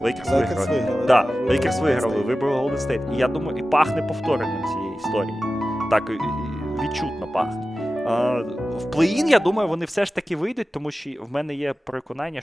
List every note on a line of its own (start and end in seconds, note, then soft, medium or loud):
0.00 0.24 F#3 soft
0.00 0.24 A3 soft
0.00 0.24 C#4 soft
0.00 0.27 F#5 medium
0.27 0.67 F#2 medium
0.27 0.67 F5 medium
0.67 1.45 A3 soft
0.67 1.45 C4 soft
0.67 1.45 D#4 soft
0.67 0.88 D#5 medium
0.87 1.08 C5 medium
1.07 1.28 D5 medium
1.28 1.48 B4 medium
1.47 1.87 F#2 medium
1.47 1.68 C#5 medium
1.66 1.88 F#5 medium
1.87 2.64 A3 soft
1.87 2.64 C#4 soft
1.87 2.64 F#4 soft
1.87 2.29 D5 medium
2.28 2.49 C#5 medium
2.47 2.67 D5 medium
2.67 3.05 C#2 medium
2.67 3.05 C#5 medium
3.07 3.42 A3 soft
3.07 3.42 C#4 soft
3.07 3.42 F#4 soft
3.46 3.82 A3 soft
3.46 3.82 C#4 soft
3.46 3.82 F#4 soft
3.85 4.23 G#2 medium
3.85 4.24 E5 medium
4.24 5.00 B3 soft
4.24 5.00 E4 soft
4.24 4.44 G#5 medium
4.43 4.64 A5 medium
4.63 5.03 B5 medium
5.04 5.42 A2 medium
5.04 5.42 A5 medium
5.42 6.18 A3 soft
5.42 6.18 C#4 soft
5.42 6.18 E4 soft
5.42 5.62 C#6 medium
5.61 5.82 B5 medium
5.80 6.20 C#6 medium
6.20 6.59 D2 medium
6.20 6.79 B5 medium
6.61 7.35 A3 soft
6.61 7.35 D4 soft
6.61 7.35 F#4 soft
6.79 6.99 A5 medium
6.98 7.38 G#5 medium
7.38 7.76 A2 medium
7.38 7.77 F#5 medium
7.76 8.14 A3 soft
7.76 8.14 D4 soft
7.76 8.14 F#4 soft
7.76 7.96 E5 medium
7.96 8.17 D5 medium
8.16 8.54 A3 soft
8.16 8.54 D4 soft
8.16 8.54 F#4 soft
8.16 8.57 C#5 medium
8.58 8.97 B1 soft
8.58 8.98 B4 medium
8.97 9.74 G3 soft
8.97 9.74 D4 soft
8.97 9.74 G4 soft
8.97 9.18 D5 medium
9.18 9.38 F#5 medium
9.38 9.59 G5 medium
9.58 9.74 E5 medium